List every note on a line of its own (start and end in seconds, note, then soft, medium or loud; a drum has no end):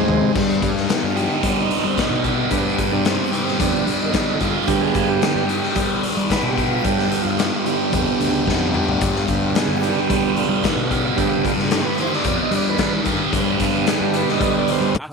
0.00 0.32 G#3 medium
0.00 0.32 C4 medium
0.00 0.32 D#4 medium
0.00 0.32 G#4 medium
0.00 0.32 C5 medium
0.06 0.20 D#2 medium
0.06 0.33 G#2 medium
0.06 0.34 D#3 medium
0.06 0.35 G#3 medium
0.06 floor tom medium
0.22 0.34 C3 medium
0.35 2.51 G2 medium
0.35 0.59 G2 medium
0.35 0.72 D3 medium
0.35 0.72 G3 medium
0.35 0.72 B3 medium
0.35 kick loud
0.35 crash medium
0.62 0.86 G2 medium
0.62 kick medium
0.62 closed hi-hat medium
0.77 snare soft
0.89 1.42 B3 medium
0.89 1.04 G4 medium
0.89 snare loud
0.89 closed hi-hat medium
1.03 1.27 G2 medium
1.03 1.16 F4 medium
1.16 2.24 G4 medium
1.16 closed hi-hat medium
1.32 1.45 D#4 medium
1.42 1.67 G3 medium
1.42 1.96 B3 medium
1.42 kick loud
1.42 closed hi-hat medium
1.47 1.58 D4 medium
1.60 1.86 D#4 medium
1.70 3.86 D4 medium
1.70 closed hi-hat medium
1.84 1.96 G3 medium
1.88 1.99 C4 medium
1.97 3.04 B3 medium
1.97 2.25 D#4 medium
1.97 kick medium
1.97 snare loud
1.97 closed hi-hat medium
2.10 2.46 B2 medium
2.24 3.32 G4 medium
2.24 kick medium
2.24 closed hi-hat medium
2.28 2.34 D4 medium
2.40 2.50 B3 medium
2.51 2.75 G2 loud
2.51 4.68 G2 medium
2.51 3.60 G3 medium
2.51 2.65 B3 medium
2.51 2.67 D4 medium
2.51 kick loud
2.51 closed hi-hat medium
2.66 2.94 B3 medium
2.78 kick medium
2.78 closed hi-hat medium
2.92 3.16 G2 medium
2.92 3.06 D4 loud
3.04 3.59 B3 medium
3.04 3.31 C4 medium
3.04 snare loud
3.04 closed hi-hat medium
3.32 3.46 B3 medium
3.32 4.41 G4 medium
3.32 closed hi-hat medium
3.43 3.58 C4 medium
3.48 snare soft
3.59 3.72 F2 medium
3.59 3.85 D3 soft
3.59 3.85 G3 soft
3.59 4.13 B3 medium
3.59 3.86 B3 soft
3.59 3.99 D4 medium
3.59 kick loud
3.59 closed hi-hat loud
3.86 4.11 G3 medium
3.86 6.03 D4 medium
3.86 closed hi-hat medium
4.02 4.39 D#4 medium
4.13 4.38 G3 loud
4.13 5.23 B3 medium
4.13 kick medium
4.13 snare loud
4.13 closed hi-hat medium
4.40 4.53 G2 medium
4.40 4.69 F4 medium
4.40 5.49 G4 medium
4.40 kick medium
4.40 closed hi-hat medium
4.67 4.92 G2 medium
4.67 6.84 G2 medium
4.67 5.45 D3 medium
4.67 5.45 G3 medium
4.67 5.45 B3 medium
4.67 4.82 G4 loud
4.67 kick medium
4.67 closed hi-hat loud
4.81 5.09 G#4 loud
4.94 5.19 G2 medium
4.94 kick medium
4.94 closed hi-hat medium
5.10 5.87 G4 loud
5.22 5.76 B3 medium
5.22 snare loud
5.22 closed hi-hat loud
5.35 5.59 G2 medium
5.49 6.57 G4 medium
5.49 closed hi-hat medium
5.63 snare soft
5.75 6.00 G3 loud
5.75 6.30 B3 medium
5.75 kick loud
5.75 closed hi-hat medium
6.03 8.20 D4 medium
6.03 closed hi-hat medium
6.17 6.29 G3 medium
6.30 7.39 B3 medium
6.30 6.50 B4 loud
6.30 kick medium
6.30 snare medium
6.30 closed hi-hat medium
6.43 6.79 B2 loud
6.48 6.65 G4 medium
6.57 7.66 G4 medium
6.57 kick medium
6.57 closed hi-hat medium
6.68 6.84 F4 medium
6.84 7.08 G2 medium
6.84 9.01 G2 medium
6.84 7.23 G4 loud
6.84 kick loud
6.84 closed hi-hat medium
6.99 snare soft
7.11 closed hi-hat medium
7.22 7.49 G2 medium
7.22 7.59 F4 medium
7.39 7.93 B3 medium
7.39 snare loud
7.39 closed hi-hat medium
7.59 8.89 G4 medium
7.65 8.43 D3 medium
7.65 8.43 G3 medium
7.65 8.44 B3 medium
7.65 8.74 G4 medium
7.65 closed hi-hat medium
7.92 8.05 F2 medium
7.92 8.47 B3 medium
7.92 kick loud
7.92 closed hi-hat medium
8.20 8.44 D2 medium
8.20 10.37 D4 medium
8.20 closed hi-hat medium
8.46 8.72 F2 medium
8.46 8.71 D3 soft
8.46 8.71 G3 soft
8.46 8.72 B3 medium
8.46 9.56 B3 medium
8.46 kick medium
8.46 snare medium
8.74 8.98 G2 medium
8.74 9.84 G4 medium
8.74 mid tom medium
8.88 floor tom loud
9.01 9.25 G2 medium
9.01 11.18 G2 medium
9.01 kick loud
9.01 closed hi-hat medium
9.16 snare soft
9.28 9.52 G2 medium
9.28 10.62 D3 medium
9.28 10.61 G3 soft
9.28 10.63 B3 medium
9.28 kick medium
9.28 closed hi-hat medium
9.55 10.11 B3 medium
9.55 9.83 G#4 medium
9.55 snare loud
9.55 closed hi-hat medium
9.67 9.92 G2 medium
9.81 10.32 G4 medium
9.81 10.91 G4 medium
9.81 closed hi-hat medium
10.09 10.33 G3 loud
10.09 10.64 B3 medium
10.09 kick loud
10.09 closed hi-hat medium
10.37 12.53 D4 medium
10.37 11.14 F4 medium
10.37 closed hi-hat medium
10.49 10.61 G3 medium
10.62 10.88 D3 soft
10.62 10.87 G3 soft
10.62 11.72 B3 medium
10.62 10.88 B3 medium
10.62 kick medium
10.62 snare loud
10.62 closed hi-hat medium
10.76 11.13 B2 medium
10.91 11.99 G4 medium
10.91 kick medium
10.91 closed hi-hat medium
11.16 11.42 G2 medium
11.16 13.33 G2 medium
11.16 11.53 D3 medium
11.16 11.53 G3 medium
11.16 11.53 B3 medium
11.16 11.45 G4 loud
11.16 kick loud
11.16 closed hi-hat medium
11.44 11.56 F4 medium
11.44 kick medium
11.44 closed hi-hat medium
11.57 11.81 G2 medium
11.57 snare soft
11.71 12.25 B3 medium
11.71 11.86 G4 medium
11.71 snare loud
11.71 closed hi-hat medium
11.85 11.99 B4 loud
11.98 13.06 G4 medium
11.98 12.14 C5 loud
11.98 closed hi-hat medium
12.13 12.39 D5 medium
12.13 snare soft
12.24 12.37 F2 medium
12.24 12.80 B3 medium
12.24 kick loud
12.24 closed hi-hat medium
12.43 12.54 D#5 loud
12.51 12.75 G3 medium
12.51 14.68 D4 medium
12.51 closed hi-hat medium
12.56 12.67 D5 medium
12.69 12.93 B4 medium
12.78 13.03 G3 medium
12.78 13.87 B3 medium
12.78 kick medium
12.78 snare loud
12.78 closed hi-hat medium
13.05 13.18 G2 medium
13.05 14.14 G4 medium
13.05 kick medium
13.05 closed hi-hat medium
13.33 13.57 G2 loud
13.33 14.99 G2 medium
13.33 14.70 D3 medium
13.33 14.70 G3 medium
13.33 14.71 B3 medium
13.33 kick loud
13.33 closed hi-hat medium
13.60 13.84 G2 medium
13.60 kick medium
13.60 closed hi-hat medium
13.87 14.41 B3 medium
13.87 14.01 G#4 medium
13.87 snare loud
13.87 closed hi-hat medium
14.00 14.24 G2 medium
14.00 14.16 G4 medium
14.14 14.99 G4 medium
14.14 14.29 B4 loud
14.14 closed hi-hat medium
14.29 14.54 D#5 loud
14.29 snare soft
14.40 14.64 G3 loud
14.40 14.94 B3 medium
14.40 kick loud
14.40 closed hi-hat medium
14.58 14.70 D5 loud
14.68 14.94 D3 soft
14.68 14.94 G3 soft
14.68 14.99 D4 medium
14.68 closed hi-hat medium
14.72 14.94 B3 medium
14.72 14.95 C5 loud
14.81 14.93 G3 medium
14.95 14.99 B3 medium
14.95 kick medium
14.95 snare loud
14.95 closed hi-hat medium